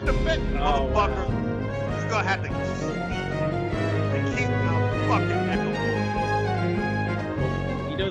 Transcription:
Already playing: harp F3 G#3 G#4 G#5
0.02 french horn section C4, harp F4, violin section C5
0.06 double bass section C#2, tuba C#2, cello section C3, viola section G#4, flute section C5, oboe C5, clarinet C5, violin section C5, concert bass drum, snare, crash
0.36 cello section A#2, french horn section A#3, violin section A#4, flute section A#4, oboe A#4, clarinet A#4
0.45 cello section C3, french horn section C4, flute section C5, violin section C5, oboe C5, clarinet C5
0.66 double bass section C#2, tuba C#2, cello section A#2, french horn section A#3, violin section A#4, flute section A#4, oboe A#4, clarinet A#4, concert bass drum, snare
0.86 cello section G#2, french horn section G#3, violin section G#4, flute section G#4, oboe G#4, clarinet G#4
1.06 cello section C3, french horn section C4, flute section C5, violin section C5, clarinet C5, snare
1.10 harp G#2, oboe C5
1.15 harp G#3
1.19 harp C4
1.24 french horn section A#3, harp G#4, flute section A#4, violin section A#4
1.28 tuba G#1, double bass section G#1, timpani G#2, cello section A#2, clarinet A#4, violin section A#4, oboe A#4, viola section C5, concert bass drum, snare
1.58 cello section C3, french horn section C4, flute section C5, violin section C5, oboe C5, clarinet C5
1.67 cello section C#3, french horn section C#4, violin section C#5, flute section C#5, oboe C#5
1.71 clarinet C#5
1.88 double bass section G#1, tuba G#1, cello section D#3, french horn section D#4, viola section A#4, flute section D#5, violin section D#5, oboe D#5, clarinet D#5, concert bass drum, snare
2.10 viola section G#4
2.30 harp F#2, viola section C5, snare
2.36 harp A#3
2.41 harp C#4
2.46 cello section C#3, french horn section C#4, harp C#5
2.50 tuba F#1, double bass section F#1, viola section A#4, violin section C#5, flute section C#5, oboe C#5, clarinet C#5, concert bass drum, snare, crash
2.80 cello section D#3, french horn section D#4, flute section D#5, violin section D#5, oboe D#5, clarinet D#5
2.90 cello section F3, french horn section F4, flute section F5, violin section F5, oboe F5, clarinet F5
3.10 tuba F#1, double bass section F#1, cello section F#3, french horn section F#4, violin section F#5, clarinet F#5, flute section F#5, oboe F#5, concert bass drum, snare
3.30 cello section D#3, flute section D#5, violin section D#5, oboe D#5, clarinet D#5
3.34 french horn section D#4
3.51 harp G#2, cello section F3, french horn section F4, flute section F5, violin section F5, oboe F5, clarinet F5, snare
3.58 harp B3
3.62 harp E4
3.67 french horn section E4, harp G#4, violin section E5, flute section E5
3.71 double bass section G#1, tuba G#1, timpani G#2, cello section E3, viola section G#4, clarinet E5, oboe E5, concert bass drum, snare
3.89 cello section D#3, french horn section D#4, flute section D#5, violin section D#5, oboe D#5
3.93 clarinet D#5
4.10 cello section C#3, french horn section C#4, violin section C#5, flute section C#5, clarinet C#5, oboe C#5
4.29 tuba G#1, double bass section G#1, cello section B2, flute section B4, violin section B4, oboe B4, viola section B4, concert bass drum, snare
4.33 french horn section B3, clarinet B4
4.52 viola section C#5
4.72 harp G#2, viola section D#5, snare
4.78 harp C4 D#4
4.87 harp G#4, violin section D#5
4.92 double bass section G#1, tuba G#1, timpani G#2, cello section D#3, french horn section D#4, flute section D#5, violin section D#5, clarinet D#5, oboe D#5, concert bass drum, snare, crash
5.11 cello section F3, french horn section F4, violin section F5, flute section F5, clarinet F5, oboe F5
5.32 cello section F#3, french horn section F#4, violin section F#5, clarinet F#5, flute section F#5, oboe F#5
5.52 double bass section G#1, tuba G#1, cello section G#3, french horn section G#4, viola section C5, violin section G#5, flute section G#5, clarinet G#5, oboe G#5, concert bass drum, snare
5.72 cello section A#3, french horn section A#4, violin section A#5, flute section A#5, clarinet A#5
5.77 oboe A#5
5.93 cello section G#3, french horn section G#4, clarinet G#5, flute section G#5, violin section G#5, oboe G#5, snare
6.14 double bass section G#1, tuba G#1, cello section G#3, french horn section G#4, flute section G#5, violin section G#5, clarinet G#5, oboe G#5, concert bass drum, snare
6.45 cello section F#3, french horn section F#4, clarinet F#5, violin section F#5, flute section F#5, oboe F#5
6.55 cello section F3, french horn section F4, clarinet F5, violin section F5, oboe F5, flute section F5
6.75 double bass section G#1, tuba G#1, cello section G#3, french horn section G#4, viola section C5, violin section G#5, clarinet G#5, oboe G#5, flute section G#5, concert bass drum, snare
7.06 cello section F3, french horn section F4, violin section F5, clarinet F5, flute section F5, oboe F5
7.15 cello section D#3, french horn section D#4, violin section D#5, flute section D#5, clarinet D#5, oboe D#5, snare
7.20 harp F#2
7.25 harp A#3
7.29 harp F#4
7.33 harp A#4, violin section C#5, flute section C#5, viola section C#5, oboe C#5
7.37 tuba F#1, double bass section F#1, cello section C#3, french horn section C#4, clarinet C#5, concert bass drum, snare, crash
7.66 cello section C3, french horn section C4, violin section C5, flute section C5, oboe C5, clarinet C5
7.77 cello section C#3, french horn section C#4, violin section C#5, clarinet C#5, flute section C#5
7.81 oboe C#5
7.98 double bass section F#1, tuba F#1, cello section C3, french horn section C4, viola section A#4, violin section C5, oboe C5, flute section C5, concert bass drum, snare
8.02 clarinet C5

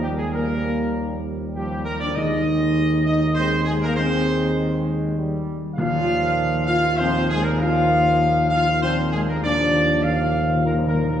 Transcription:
Already playing: tuba D#2, trombone section F3 G3
0.03 french horn section G3, trumpet section G4
0.17 french horn section G#3, trumpet section G#4
0.33 trombone section F3 G3, french horn section A#3, trumpet section A#4
1.55 trombone section F3 G3, french horn section G3, trumpet section G4
1.84 french horn section A#3, trumpet section A#4
1.99 french horn section D4, trumpet section D5
2.15 tuba D#2, trombone section D#3 G#3, timpani D#3, french horn section D#4, trumpet section D#5
3.06 french horn section D#4, trumpet section D#5
3.35 trombone section D#3 G#3, french horn section C4, trumpet section C5
3.65 trumpet section G#4
3.69 french horn section G#3
3.81 french horn section A#3, trumpet section A#4
3.95 trombone section D#3 G#3, trumpet section C5
3.99 french horn section C4
5.17 trombone section G3
5.75 tuba D#2, trombone section A#2 F3, timpani D#3, french horn section F4, trumpet section F5
6.66 french horn section F4, trumpet section F5
6.97 trombone section A#2 F3, french horn section C4, trumpet section C5
7.28 french horn section G#3, trumpet section G#4
7.43 french horn section A#3, trumpet section A#4
7.60 trombone section A#2 F3, french horn section F4, trumpet section F5
8.50 french horn section F4, trumpet section F5
8.82 trombone section A#2 F3, french horn section C4, trumpet section C5
9.11 french horn section G#3, trumpet section G#4
9.27 french horn section A#3, trumpet section A#4
9.43 tuba D#2, trombone section A#2 F3, timpani D#3, french horn section D4, trumpet section D5
9.59 timpani D#3
9.66 timpani D#3
9.73 timpani D#3
9.81 timpani D#3
10.02 trombone section A#2 F3, timpani D#3, french horn section F4, trumpet section F5
10.11 timpani D#3
10.19 timpani D#3
10.26 timpani D#3
10.34 timpani D#3
10.42 timpani D#3
10.49 timpani D#3
10.57 timpani D#3
10.65 trombone section A#2 F3, timpani D#3, french horn section A#3, trumpet section A#4
10.73 timpani D#3
10.80 timpani D#3
10.88 timpani D#3, french horn section A#3, trumpet section A#4
10.95 timpani D#3
11.03 timpani D#3
11.08 timpani D#3, french horn section A#3, trumpet section A#4

